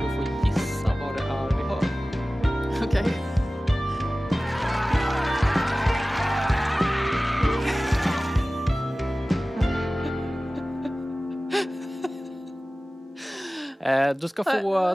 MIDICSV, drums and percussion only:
0, 0, Header, 1, 2, 480
1, 0, Start_track
1, 0, Key_signature, -1, "major"
1, 0, Tempo, 624350
1, 1874, Time_signature, 4, 2, 24, 8
1, 11108, End_track
2, 0, Start_track
2, 0, Title_t, "Drums"
2, 197, Note_on_c, 9, 51, 67
2, 273, Note_off_c, 9, 51, 0
2, 333, Note_on_c, 9, 36, 106
2, 410, Note_off_c, 9, 36, 0
2, 429, Note_on_c, 9, 51, 69
2, 432, Note_on_c, 9, 38, 112
2, 434, Note_on_c, 9, 39, 86
2, 506, Note_off_c, 9, 51, 0
2, 509, Note_off_c, 9, 38, 0
2, 511, Note_off_c, 9, 39, 0
2, 665, Note_on_c, 9, 51, 58
2, 669, Note_on_c, 9, 36, 109
2, 742, Note_off_c, 9, 51, 0
2, 746, Note_off_c, 9, 36, 0
2, 906, Note_on_c, 9, 51, 81
2, 983, Note_off_c, 9, 51, 0
2, 1158, Note_on_c, 9, 36, 78
2, 1158, Note_on_c, 9, 51, 80
2, 1235, Note_off_c, 9, 36, 0
2, 1235, Note_off_c, 9, 51, 0
2, 1393, Note_on_c, 9, 39, 74
2, 1400, Note_on_c, 9, 38, 120
2, 1405, Note_on_c, 9, 51, 87
2, 1470, Note_off_c, 9, 39, 0
2, 1477, Note_off_c, 9, 38, 0
2, 1482, Note_off_c, 9, 51, 0
2, 1635, Note_on_c, 9, 38, 38
2, 1637, Note_on_c, 9, 51, 74
2, 1712, Note_off_c, 9, 38, 0
2, 1713, Note_off_c, 9, 51, 0
2, 1874, Note_on_c, 9, 36, 114
2, 1874, Note_on_c, 9, 51, 75
2, 1951, Note_off_c, 9, 36, 0
2, 1951, Note_off_c, 9, 51, 0
2, 2120, Note_on_c, 9, 51, 61
2, 2197, Note_off_c, 9, 51, 0
2, 2252, Note_on_c, 9, 36, 103
2, 2329, Note_off_c, 9, 36, 0
2, 2351, Note_on_c, 9, 51, 69
2, 2352, Note_on_c, 9, 39, 87
2, 2354, Note_on_c, 9, 38, 114
2, 2428, Note_off_c, 9, 51, 0
2, 2429, Note_off_c, 9, 39, 0
2, 2431, Note_off_c, 9, 38, 0
2, 2587, Note_on_c, 9, 51, 60
2, 2589, Note_on_c, 9, 36, 104
2, 2664, Note_off_c, 9, 51, 0
2, 2666, Note_off_c, 9, 36, 0
2, 2824, Note_on_c, 9, 51, 88
2, 2833, Note_on_c, 9, 36, 102
2, 2901, Note_off_c, 9, 51, 0
2, 2909, Note_off_c, 9, 36, 0
2, 3077, Note_on_c, 9, 51, 74
2, 3154, Note_off_c, 9, 51, 0
2, 3313, Note_on_c, 9, 39, 65
2, 3317, Note_on_c, 9, 38, 117
2, 3322, Note_on_c, 9, 51, 76
2, 3390, Note_off_c, 9, 39, 0
2, 3394, Note_off_c, 9, 38, 0
2, 3399, Note_off_c, 9, 51, 0
2, 3552, Note_on_c, 9, 51, 71
2, 3629, Note_off_c, 9, 51, 0
2, 3791, Note_on_c, 9, 51, 83
2, 3793, Note_on_c, 9, 36, 100
2, 3868, Note_off_c, 9, 51, 0
2, 3870, Note_off_c, 9, 36, 0
2, 4033, Note_on_c, 9, 51, 66
2, 4110, Note_off_c, 9, 51, 0
2, 4171, Note_on_c, 9, 36, 104
2, 4248, Note_off_c, 9, 36, 0
2, 4269, Note_on_c, 9, 39, 88
2, 4269, Note_on_c, 9, 51, 78
2, 4272, Note_on_c, 9, 38, 114
2, 4346, Note_off_c, 9, 39, 0
2, 4346, Note_off_c, 9, 51, 0
2, 4349, Note_off_c, 9, 38, 0
2, 4506, Note_on_c, 9, 51, 62
2, 4508, Note_on_c, 9, 36, 101
2, 4583, Note_off_c, 9, 51, 0
2, 4585, Note_off_c, 9, 36, 0
2, 4743, Note_on_c, 9, 51, 93
2, 4820, Note_off_c, 9, 51, 0
2, 4994, Note_on_c, 9, 51, 77
2, 4995, Note_on_c, 9, 36, 85
2, 5071, Note_off_c, 9, 36, 0
2, 5071, Note_off_c, 9, 51, 0
2, 5230, Note_on_c, 9, 39, 66
2, 5234, Note_on_c, 9, 38, 115
2, 5239, Note_on_c, 9, 51, 93
2, 5307, Note_off_c, 9, 39, 0
2, 5311, Note_off_c, 9, 38, 0
2, 5316, Note_off_c, 9, 51, 0
2, 5474, Note_on_c, 9, 38, 40
2, 5475, Note_on_c, 9, 51, 73
2, 5551, Note_off_c, 9, 38, 0
2, 5552, Note_off_c, 9, 51, 0
2, 5712, Note_on_c, 9, 36, 105
2, 5712, Note_on_c, 9, 51, 88
2, 5789, Note_off_c, 9, 36, 0
2, 5789, Note_off_c, 9, 51, 0
2, 5956, Note_on_c, 9, 51, 59
2, 6033, Note_off_c, 9, 51, 0
2, 6090, Note_on_c, 9, 36, 108
2, 6167, Note_off_c, 9, 36, 0
2, 6190, Note_on_c, 9, 51, 67
2, 6191, Note_on_c, 9, 39, 82
2, 6193, Note_on_c, 9, 38, 120
2, 6267, Note_off_c, 9, 39, 0
2, 6267, Note_off_c, 9, 51, 0
2, 6270, Note_off_c, 9, 38, 0
2, 6423, Note_on_c, 9, 51, 61
2, 6427, Note_on_c, 9, 36, 110
2, 6500, Note_off_c, 9, 51, 0
2, 6503, Note_off_c, 9, 36, 0
2, 6663, Note_on_c, 9, 51, 88
2, 6670, Note_on_c, 9, 36, 88
2, 6739, Note_off_c, 9, 51, 0
2, 6747, Note_off_c, 9, 36, 0
2, 6913, Note_on_c, 9, 51, 81
2, 6990, Note_off_c, 9, 51, 0
2, 7151, Note_on_c, 9, 39, 67
2, 7155, Note_on_c, 9, 38, 120
2, 7160, Note_on_c, 9, 51, 88
2, 7228, Note_off_c, 9, 39, 0
2, 7232, Note_off_c, 9, 38, 0
2, 7237, Note_off_c, 9, 51, 0
2, 7389, Note_on_c, 9, 49, 92
2, 7390, Note_on_c, 9, 36, 114
2, 7392, Note_on_c, 9, 39, 89
2, 7466, Note_off_c, 9, 49, 0
2, 7467, Note_off_c, 9, 36, 0
2, 7469, Note_off_c, 9, 39, 0
2, 11108, End_track
0, 0, End_of_file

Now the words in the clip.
du få gissa vad det är vi hör. Okej. Eh, du ska få